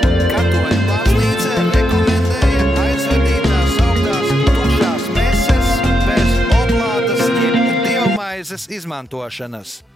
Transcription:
<<
  \new Staff \with { instrumentName = "Lead electric guitar" } { \time 4/4 \key f \mixolydian \tempo 4 = 88 d''8 c''8 c''8 a'4. r8 des''8~ | des''8 bes'8 aes'8 aes'4. r8 f''8~ | f''8 c''4 bes'4. f''4 | }
  \new Staff \with { instrumentName = "Grand piano" } { \time 4/4 \key f \mixolydian <a c' f' c''>4. r4 <a c' f' c''>4 <des aes des' f' des''>8~ | <des aes des' f' des''>4 r4. <aes des' f' des''>4 r8 | <bes c' f' c''>4. r4 <bes c' f' c''>4 r8 | }
  \new Staff \with { instrumentName = "String machine" } { \time 4/4 \key f \mixolydian << { f'1~ | f'1~ | f'1 | } \\ { <a c'>2.~ <a c'>8 <aes des'>8~ | <aes des'>1 | <bes c'>1 | } >> }
  \new Staff \with { instrumentName = "Clean electric guitar" } { \time 4/4 \key f \mixolydian d'16 r16 c'16 r16 a16 r8 a16 r8 c'16 a16 a16 r8 g16 | des'16 r16 c'16 r16 bes16 r8 bes16 r8 c'16 bes16 bes16 r8 aes16 | d'16 r16 c'16 r16 bes16 r8 bes16 r8 c'16 bes16 bes16 r8 g16 | }
  \new Staff \with { instrumentName = "FM bass" } { \clef bass \time 4/4 \key f \mixolydian f,8 f,8 g,8 a,8 f16 f16 r16 f,16 f,8 des,8~ | des,8 des,8 des,8 f,8 des16 des16 r16 des,16 r8 e,,8 | f,,8 f,,8 f,,8 bes,,8 r2 | }
  \new DrumStaff \with { instrumentName = "Drums" } \drummode { \time 4/4 <hh bd>16 hh16 hh16 hh16 sn16 hh16 <hh bd>16 hh16 hh16 hh16 <hh bd>16 hh16 sn16 hh16 <hh bd>16 hh16 | hh16 hh16 hh16 hh16 sn16 hh16 <hh bd>16 hh16 hh16 hh16 <hh bd>16 hh16 sn16 hh16 hh16 hh16 | <hh bd>16 hh16 hh16 hh16 sn16 hh16 <hh bd>16 hh16 r4 r4 | }
>>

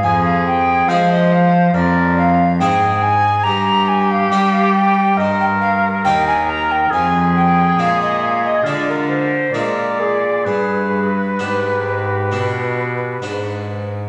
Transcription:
<<
  \new Staff \with { instrumentName = "Recorder" } { \time 4/4 \key g \phrygian \tempo 4 = 69 aes''16 f''16 g''8 f''16 ees''16 f''8 d''8 f''8 g''8 aes''8 | bes''8 aes''16 f''16 g''16 f''16 g''8 ees''16 g''16 f''8 g''16 aes''16 bes''16 g''16 | aes''8 g''8 f''16 ees''16 f''16 ees''16 d''16 bes'16 c''8 bes'8 aes'8 | aes'8. r16 g'2 r4 | }
  \new Staff \with { instrumentName = "Oboe" } { \time 4/4 \key g \phrygian aes'4 c''4 bes'8 r8 aes'4 | g'2 bes'4 bes'4 | aes'2 f'8 r8 d''4 | b'2.~ b'8 r8 | }
  \new Staff \with { instrumentName = "Harpsichord" } { \clef bass \time 4/4 \key g \phrygian f,4 <f aes c' aes'>4 f,4 <aes, aes d' aes'>4 | g,4 <g bes d' g'>4 g,4 <ees, bes ees' g'>4 | f,4 <bes, aes d'>4 <d aes d'>4 <bes, aes d'>4 | g,4 <aes, b d'>4 <b, b d'>4 <aes, b d'>4 | }
  \new Staff \with { instrumentName = "Cello" } { \clef bass \time 4/4 \key g \phrygian f,4 f4 f,4 aes,4 | g,4 g4 g,4 ees,4 | f,4 bes,4 d4 bes,4 | g,4 aes,4 b,4 aes,4 | }
>>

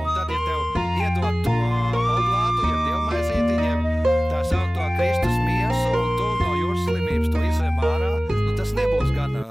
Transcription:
<<
  \new Staff \with { instrumentName = "Flute" } { \time 4/4 \key ees \major \tempo 4 = 127 ees'''8 c'''4 bes''8 g''8 aes''8 bes''8 c'''8 | d'''2~ d'''8 d''4. | ees''8 f''4 r8 g''4 a''4 | bes''8 c'''2 r4. |
g''8 ees''8 r2. | }
  \new Staff \with { instrumentName = "Cuban tres" } { \time 4/4 \key ees \major ees'8 bes'4 f'4 aes'8 f'4 | bes8 f'4 ees'4 f'4 ees'8~ | ees'8 c''4 f'4 c''8 f'4 | c'8 bes'4 f'4 bes'4 ees'8 |
r8 bes'4 aes'4 ces''8 aes'4 | }
  \new Staff \with { instrumentName = "Upright bass" } { \clef bass \time 4/4 \key ees \major ees,4. f,4. bes,,4~ | bes,,4. ees,4. ees,4~ | ees,4. f,4. bes,,4~ | bes,,4. f,4. ees,4~ |
ees,4. aes,,4. c,4 | }
>>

